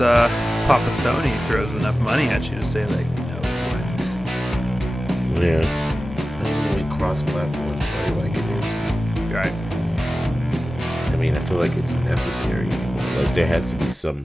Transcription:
Already playing: picked electric bass E1, distorted electric guitar E2 B2, tonewheel organ E3 B3 F#4
0.13 picked electric bass A1, distorted electric guitar A2 E3 A3, tonewheel organ A3 E4 B4, kick, open hi-hat
0.44 open hi-hat
0.71 snare
0.98 picked electric bass E1, distorted electric guitar E2 B2 E3, tonewheel organ E3 B3 F#4, snare
1.13 snare
1.25 picked electric bass E1, distorted electric guitar E2 B2 E3, kick, crash
1.52 picked electric bass D2, distorted electric guitar E2 B2, kick, open hi-hat
1.79 picked electric bass E1, distorted electric guitar E2 B2, snare, open hi-hat
2.06 picked electric bass E1, distorted electric guitar E2 B2 E3, open hi-hat
2.34 picked electric bass E1, distorted electric guitar E2 B2, kick, open hi-hat
2.62 picked electric bass E1, distorted electric guitar E2 B2, kick, open hi-hat
2.88 picked electric bass E1, distorted electric guitar E2 B2, snare, open hi-hat
3.16 picked electric bass E1, distorted electric guitar E2 B2, open hi-hat
3.44 picked electric bass B1, distorted electric guitar B2 F#3 B3, kick, open hi-hat
3.71 picked electric bass A1, distorted electric guitar B2 F#3, kick, open hi-hat
3.98 picked electric bass B1, distorted electric guitar B2 F#3, snare, open hi-hat
4.25 picked electric bass B1, distorted electric guitar B2 F#3 B3, open hi-hat
4.53 picked electric bass B1, distorted electric guitar B2 F#3, kick, open hi-hat
4.80 picked electric bass B1, distorted electric guitar B2 F#3, kick, open hi-hat
5.08 picked electric bass B1, distorted electric guitar B2 F#3, snare, open hi-hat
5.34 picked electric bass C#2, distorted electric guitar B2 F#3, open hi-hat
5.62 picked electric bass D2, distorted electric guitar D3 A3 D4, kick, open hi-hat
5.89 picked electric bass C2, distorted electric guitar D3 A3, kick, open hi-hat
6.17 picked electric bass D2, distorted electric guitar D3 A3, snare, open hi-hat
6.45 picked electric bass D2, distorted electric guitar D3 A3 D4, open hi-hat
6.72 picked electric bass D2, distorted electric guitar D3 A3, kick, open hi-hat
6.99 picked electric bass D2, distorted electric guitar D3 A3, kick, open hi-hat
7.26 picked electric bass D2, distorted electric guitar D3 A3, snare, open hi-hat
7.54 picked electric bass D2, distorted electric guitar D3 A3, open hi-hat
7.81 picked electric bass A1, distorted electric guitar A2 E3 A3, kick, open hi-hat
8.07 picked electric bass G1, distorted electric guitar A2 E3, kick, open hi-hat
8.34 picked electric bass A1, distorted electric guitar A2 E3, snare, open hi-hat
8.61 picked electric bass A1, distorted electric guitar A2 E3 A3, open hi-hat
8.89 picked electric bass A1, distorted electric guitar A2 E3, kick, open hi-hat
9.16 picked electric bass A1, distorted electric guitar A2 E3, kick, open hi-hat
9.43 picked electric bass A1, distorted electric guitar A2 E3, snare, open hi-hat
9.71 picked electric bass F#1, distorted electric guitar A2 E3, open hi-hat
9.98 picked electric bass E1, distorted electric guitar E2 B2 E3, kick, open hi-hat
10.25 picked electric bass D2, distorted electric guitar E2 B2, kick, open hi-hat
10.52 picked electric bass E1, distorted electric guitar E2 B2, snare, open hi-hat
10.79 picked electric bass E1, distorted electric guitar E2 B2 E3, open hi-hat
11.06 picked electric bass E1, distorted electric guitar E2 B2, kick, open hi-hat
11.34 picked electric bass E1, distorted electric guitar E2 B2, kick, open hi-hat
11.62 picked electric bass E1, distorted electric guitar E2 B2, snare, open hi-hat
11.89 picked electric bass E1, distorted electric guitar E2 B2, open hi-hat
12.17 picked electric bass B1, distorted electric guitar B2 F#3 B3, kick, open hi-hat
12.44 picked electric bass A1, distorted electric guitar B2 F#3, kick, open hi-hat
12.71 picked electric bass B1, distorted electric guitar B2 F#3, snare, open hi-hat
12.97 picked electric bass B1, distorted electric guitar B2 F#3 B3, open hi-hat
13.25 picked electric bass B1, distorted electric guitar B2 F#3, kick, open hi-hat
13.52 picked electric bass B1, distorted electric guitar B2 F#3, kick, open hi-hat
13.79 picked electric bass B1, distorted electric guitar B2 F#3, snare, open hi-hat

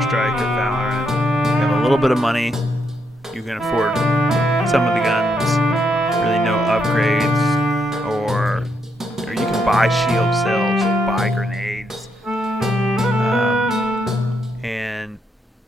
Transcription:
0.00 cello C3, cor anglais C4, riq
0.33 cor anglais B3
0.38 cello B2, riq, darbuka tek
0.70 cello C3, cor anglais C4
0.91 riq
1.06 cello D3, cor anglais D4, riq, darbuka dum
1.45 riq, darbuka dum
1.58 cor anglais D#4
1.72 cor anglais D4
1.82 darbuka ka
1.87 cor anglais D#4
2.01 cor anglais D4
2.16 riq
2.53 riq, darbuka dum
2.88 riq
3.25 riq, darbuka tek
3.60 cello E3, cor anglais E4
3.78 riq
3.93 cello D3, cor anglais D4, riq, darbuka dum
4.29 cello E3, cor anglais E4, riq, darbuka dum
4.51 darbuka ka
4.61 cello G3, cor anglais G4
4.65 cello F3, cor anglais F4
5.00 cello E3, cor anglais E4, darbuka tek
5.05 riq
5.37 cello D3, cor anglais D4, riq
5.41 darbuka dum
5.70 cello F3, cor anglais E4
5.76 cello E3, riq
6.09 cello F3, cor anglais F4, riq
6.13 darbuka tek
6.45 cor anglais E4
6.67 riq
6.80 cor anglais D4, riq
6.85 cello D3, darbuka dum
7.02 riq
7.20 riq, darbuka dum
7.38 riq
7.56 riq, darbuka ka
7.92 riq, darbuka tek
8.11 riq, darbuka ka
8.28 riq, darbuka dum
8.47 riq
8.65 riq
8.83 riq, darbuka ka
9.00 riq, darbuka tek
9.10 darbuka ka
9.18 riq, darbuka tek
9.27 darbuka ka
9.37 cello F3, cor anglais F4, riq, darbuka tek
9.46 darbuka ka
9.53 riq, darbuka tek
9.65 cello F3, darbuka ka
9.72 cello E3, cor anglais E4, riq, darbuka dum
10.09 cello F3, cor anglais F4, riq, darbuka dum
10.27 darbuka ka
10.45 cello G3, cor anglais G4, darbuka ka
10.81 cor anglais F4, riq, darbuka tek
11.18 riq, darbuka dum
11.54 riq
11.90 riq, darbuka tek
12.25 cello A3, cor anglais A4
12.44 riq
12.60 cello G3, cor anglais G4, riq, darbuka dum
12.97 cor anglais A4, riq, darbuka dum
13.04 cor anglais B4
13.11 cello A3, cor anglais A4
13.16 darbuka ka
13.32 cello B3, cor anglais B4, darbuka ka
13.69 cello A3, cor anglais A4, riq
14.06 riq, darbuka dum
14.43 riq

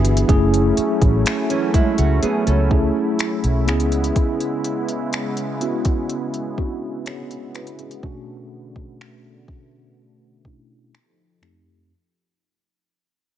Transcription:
Already playing: fingered electric bass G1, analog synth pad E3 B3 E4 G#4, tine electric piano B3 D4 F#4 G4 G#4
0.05 closed hi-hat
0.17 closed hi-hat
0.28 fingered electric bass F#1, analog synth pad F#3 A3 C#4, tine electric piano A3 C#4 E4 G#4, kick, closed hi-hat
0.54 closed hi-hat
0.77 muted fingered electric bass stroke, closed hi-hat
1.02 fingered electric bass A1, kick, closed hi-hat
1.26 finger snap, closed hi-hat
1.50 nylon-string guitar E3 C#4, closed hi-hat
1.74 nylon-string guitar G#3 E4, muted fingered electric bass stroke, kick, closed hi-hat
1.98 fingered electric bass C#2, nylon-string guitar A3 F#4, closed hi-hat
2.23 nylon-string guitar B3 G#4, closed hi-hat
2.47 fingered electric bass C#2, nylon-string guitar C#4 A4, closed hi-hat
2.70 tine electric piano A3 C#4 E4 G#4, kick
3.19 finger snap, closed hi-hat
3.44 fingered electric bass B1, closed hi-hat
3.67 fingered electric bass C#2, analog synth pad C#3 G#3 B3, tine electric piano B3 C#4 E4 G#4, finger snap, closed hi-hat
3.80 closed hi-hat
3.92 closed hi-hat
4.04 closed hi-hat
4.16 kick, closed hi-hat
4.40 closed hi-hat
4.64 closed hi-hat
4.88 closed hi-hat
5.13 finger snap, closed hi-hat
5.37 closed hi-hat
5.61 tine electric piano B3 C#4 E4 F#4, closed hi-hat
5.85 kick, closed hi-hat
6.09 closed hi-hat
6.34 closed hi-hat
6.57 tine electric piano B3 C#4 D4 F#4, kick
6.65 tine electric piano E4
7.06 tine electric piano G#4 C#5, finger snap, closed hi-hat
7.31 closed hi-hat
7.55 tine electric piano F#4 B4, finger snap, closed hi-hat
7.67 closed hi-hat
7.79 tine electric piano C#4 G#4, closed hi-hat
7.91 closed hi-hat
8.02 tine electric piano B2 A3 C#4 D4 F#4, analog synth pad D3 A3, kick
8.76 kick
9.01 finger snap
9.48 kick
10.44 tine electric piano B2 A3 C#4 D4 E4, kick
10.94 analog synth pad F3 D#4 G4 A4, finger snap
11.41 tine electric piano F2 A3 C4 D#4 G4, finger snap

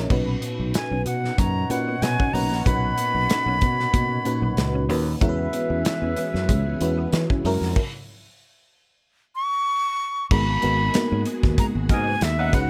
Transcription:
Already playing: fm electric piano A#3 C#4 E4 F#4 G#4 A#4 C#5 D#5 E5
0.10 fingered electric bass B1, fm electric piano A#2 C#4 D#4 F#4 B4, clean electric guitar B3, kick, crash
0.27 muted clean electric guitar stroke
0.41 clean electric guitar B3, closed hi-hat
0.59 fingered electric bass B1
0.74 flute G#5, muted clean electric guitar stroke, snare, closed hi-hat
0.91 fingered electric bass B1, clean electric guitar C#4
1.06 fingered electric bass B2, clean electric guitar B3, flute F#5, closed hi-hat
1.25 snare
1.38 fingered electric bass F#2, clean electric guitar A#3, horn section D#4 C#5 F#5, flute A#5, kick, closed hi-hat
1.70 fm electric piano A#2 C#4 D#4 F#4 B4, fingered electric bass A#2, flute F#5, muted clean electric guitar stroke, closed hi-hat
1.88 clean electric guitar B3
2.02 fingered electric bass B2, flute G#5, muted clean electric guitar stroke, snare, closed hi-hat
2.19 clean electric guitar C#4, kick
2.33 fingered electric bass B1, fm electric piano A#3 C#4 D#4 F#4 B4, clean electric guitar D#4, flute A#5, open hi-hat
2.51 fingered electric bass A#1, snare
2.66 fingered electric bass B1, fm electric piano A#2 C#4 D#4 F#4 A#4, clean electric guitar B3, flute B5, kick, closed hi-hat
2.74 fm electric piano B4
2.83 muted clean electric guitar stroke
2.98 clean electric guitar B3, closed hi-hat
3.15 fingered electric bass B1
3.30 snare, closed hi-hat
3.46 fingered electric bass B1, clean electric guitar C#4
3.61 fingered electric bass B2, clean electric guitar B3, kick, closed hi-hat
3.80 snare
3.93 fingered electric bass B2, clean electric guitar A#3, kick, closed hi-hat
4.25 fm electric piano A#2 C#4 D#4 F#4 B4, muted clean electric guitar stroke, closed hi-hat
4.42 fingered electric bass B1, clean electric guitar B3
4.57 fingered electric bass C#2, muted clean electric guitar stroke, snare, closed hi-hat
4.74 clean electric guitar C#4
4.89 fingered electric bass D#2, fm electric piano A#3 C#4 D#4 F#4 B4, clean electric guitar D#4, open hi-hat
5.21 fingered electric bass E2, string machine E3 B3 C#4 G#4, fm electric piano G#3 C#4 E4 F#4 A#4, horn section C#4 B4 E5, clean electric guitar E4, kick, closed hi-hat
5.29 fm electric piano B4
5.38 muted clean electric guitar stroke
5.53 clean electric guitar B3, closed hi-hat
5.70 fingered electric bass E2
5.85 snare, closed hi-hat
6.02 fingered electric bass E2, clean electric guitar C#4
6.16 clean electric guitar B3, closed hi-hat
6.34 fingered electric bass F#2, snare
6.49 fingered electric bass C#2, clean electric guitar G#3, kick, closed hi-hat
6.81 fingered electric bass E2, fm electric piano G#3 C#4 E4 F#4 B4, muted clean electric guitar stroke, closed hi-hat
6.98 clean electric guitar B3
7.12 fingered electric bass E3, muted clean electric guitar stroke, snare, closed hi-hat
7.30 clean electric guitar C#4, kick
7.44 fingered electric bass F#2, string machine F#3 E4 A#4, fm electric piano G#3 C#4 E4 F#4 A#4, clean electric guitar D#4, open hi-hat
7.61 fingered electric bass F2, snare
7.76 kick, crash
9.36 flute C#6
10.31 fingered electric bass G#1, fm electric piano G#3 B3 D#4 F#4 A#4, clean electric guitar G#3, string machine G#3 F#4 G#4, flute B5, kick, crash
10.48 muted clean electric guitar stroke
10.62 fingered electric bass G#1, fm electric piano G#3 B3 D#4 F#4 A#4, clean electric guitar B3, closed hi-hat
10.94 fm electric piano G#3 A#3 B3 D#4 F#4, snare, closed hi-hat
11.12 fingered electric bass G#2, clean electric guitar C#4
11.25 clean electric guitar B3, closed hi-hat
11.43 fingered electric bass D#2, kick, snare
11.58 clean electric guitar G#3, flute A#5, kick, closed hi-hat
11.75 fingered electric bass G#1
11.89 fingered electric bass G#2, horn section B3 A#4 D#5, flute G#5, muted clean electric guitar stroke, kick, closed hi-hat
12.07 clean electric guitar B3
12.21 fingered electric bass D#2, flute E5, snare, closed hi-hat
12.39 clean electric guitar C#4, horn section D#4 B4 F#5
12.53 fingered electric bass C#2, string machine C#3 B3 D#4, fm electric piano G#3 C#4 D#4 F#4 B4, clean electric guitar D#4, flute F#5, kick, closed hi-hat

